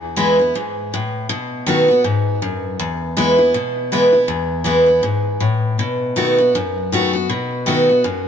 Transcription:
0.00 0.52 E2 loud
0.16 0.38 E3 medium
0.16 0.38 G#3 loud
0.16 0.39 B3 medium
0.16 0.38 E4 loud
0.39 0.55 B3 medium
0.39 0.54 E4 medium
0.55 0.91 G#2 medium
0.94 1.29 A2 medium
1.29 2.02 B2 loud
1.67 1.88 D#3 loud
1.67 1.89 A3 medium
1.67 1.89 B3 loud
1.67 1.87 F#4 loud
1.88 2.05 B3 medium
1.88 2.03 F#4 medium
2.04 2.41 G#2 loud
2.42 2.78 F#2 medium
2.80 3.52 E2 medium
3.17 3.39 E3 medium
3.17 3.39 G#3 loud
3.17 3.39 B3 loud
3.17 3.37 E4 loud
3.38 3.55 B3 soft
3.38 3.54 E4 medium
3.54 4.27 B2 medium
3.92 4.14 E3 medium
3.92 4.14 G#3 medium
3.92 4.13 B3 medium
3.92 4.11 E4 medium
4.12 4.29 B3 medium
4.12 4.28 E4 medium
4.28 5.01 E2 loud
4.64 4.87 E3 medium
4.64 4.88 G#3 medium
4.64 4.87 B3 medium
4.64 4.85 E4 loud
4.86 5.04 B3 soft
4.86 5.03 E4 medium
5.03 5.40 G#2 medium
5.40 5.78 A2 medium
5.79 6.52 B2 medium
6.16 6.38 D#3 medium
6.16 6.39 A3 medium
6.16 6.39 B3 medium
6.16 6.37 F#4 loud
6.38 6.55 B3 medium
6.38 6.54 F#4 medium
6.55 7.27 F#2 loud
6.92 7.14 D#3 medium
6.92 7.15 A3 medium
6.92 7.14 B3 medium
6.92 7.12 F#4 loud
7.13 7.30 B3 medium
7.13 7.29 F#4 medium
7.29 8.02 B2 medium
7.66 7.89 D#3 loud
7.66 7.89 A3 medium
7.66 7.89 B3 loud
7.66 7.88 F#4 loud
7.89 8.05 B3 soft
7.89 8.04 F#4 medium
8.04 8.27 F#2 loud

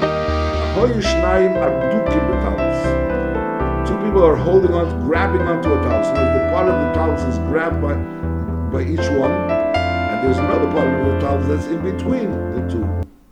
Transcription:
0.00 0.24 D#2 medium
0.00 0.76 D#3 medium
0.00 0.81 D#3 medium
0.00 0.76 G3 medium
0.00 0.76 A#3 medium
0.00 0.02 D#4 medium
0.00 0.66 D#4 medium
0.00 0.28 D#4 medium
0.00 0.78 F4 medium
0.00 0.02 G4 medium
0.00 0.28 G4 medium
0.00 0.67 G4 medium
0.00 0.02 A#4 medium
0.00 0.67 A#4 medium
0.00 0.03 D#5 medium
0.00 0.67 D#5 medium
0.05 0.27 A#3 soft
0.27 0.49 D#2 loud
0.27 0.53 D#3 medium
0.27 0.54 A#3 medium
0.27 0.54 D#4 medium
0.27 0.52 G4 medium
0.53 0.75 D#2 medium
0.53 0.81 A#3 soft
0.53 0.80 D#4 soft
0.53 0.79 G4 medium
0.79 1.00 C2 loud
1.04 1.36 C2 medium
1.04 1.53 E4 medium
1.04 1.58 E5 loud
1.55 1.88 C2 medium
1.55 2.29 E3 soft
1.55 2.29 G3 soft
1.55 1.81 C4 medium
1.55 1.80 C5 medium
1.81 2.06 C4 medium
1.81 2.08 C5 medium
2.06 2.28 C2 medium
2.06 2.32 D4 medium
2.06 2.33 D5 medium
2.33 2.54 C2 loud
2.33 2.58 C4 medium
2.33 2.59 C5 medium
2.58 2.79 C2 medium
2.58 2.82 E3 soft
2.58 2.82 G3 soft
2.58 2.83 C4 soft
2.58 2.83 E4 medium
2.58 2.85 E5 medium
2.84 3.05 C2 loud
2.84 3.19 E3 soft
2.84 3.19 G3 soft
2.84 3.09 C4 medium
2.84 3.11 C5 medium
3.10 3.41 C2 medium
3.10 3.17 B3 medium
3.10 3.15 B4 medium
3.35 3.60 A3 medium
3.35 3.62 A4 medium
3.60 3.92 C2 medium
3.60 3.84 E3 soft
3.60 4.60 G3 soft
3.60 3.84 C4 soft
3.60 4.59 G4 medium
4.12 4.33 C2 medium
4.38 4.59 C2 medium
4.63 5.06 E2 medium
4.63 4.98 E3 soft
4.63 4.98 G3 soft
4.63 4.98 B3 medium
5.14 5.46 E2 medium
5.14 5.39 B3 medium
5.14 5.41 B4 medium
5.40 5.63 E3 soft
5.40 5.64 G3 soft
5.40 5.64 B3 soft
5.40 5.65 C4 medium
5.40 5.67 C5 medium
5.65 5.97 E2 medium
5.65 5.90 D4 medium
5.65 5.92 D5 medium
5.91 5.98 E4 medium
5.91 5.96 E5 medium
6.15 6.38 E2 medium
6.15 6.65 E4 medium
6.15 6.69 E5 loud
6.43 6.64 E2 medium
6.67 6.90 E2 medium
6.67 7.41 E3 soft
6.67 7.41 G3 soft
6.67 7.44 B3 medium
6.67 8.69 B4 medium
6.95 7.15 E2 loud
7.20 7.51 E2 medium
7.44 7.68 E3 soft
7.44 7.68 G3 soft
7.44 7.68 B3 soft
7.71 8.03 E2 medium
8.23 8.44 E2 loud
8.48 8.69 E2 medium
8.73 9.15 F2 medium
8.98 9.71 F3 soft
8.98 9.72 A3 soft
8.98 9.72 C4 medium
8.98 9.25 C5 medium
9.24 9.56 F2 medium
9.24 9.49 D4 medium
9.24 9.50 D5 medium
9.49 9.56 E4 medium
9.49 9.55 E5 medium
9.74 10.07 F2 medium
9.74 10.36 F4 medium
9.74 10.41 F5 loud
10.26 10.48 F2 medium
10.26 10.50 F3 soft
10.26 10.50 A3 soft
10.26 10.50 C4 soft
10.38 10.76 D4 medium
10.38 10.78 D5 medium
10.52 10.73 F2 medium
10.77 10.99 F2 medium
10.77 11.51 F3 soft
10.77 11.51 A3 soft
10.77 12.05 C4 medium
10.77 12.27 C5 medium
11.04 11.25 F2 loud
11.29 11.61 F2 medium
11.80 12.12 F2 medium
12.06 12.29 F3 soft
12.06 12.29 A3 soft
12.06 12.30 C4 soft
12.32 12.53 F2 medium
12.57 12.78 F2 loud
12.82 13.03 F2 medium

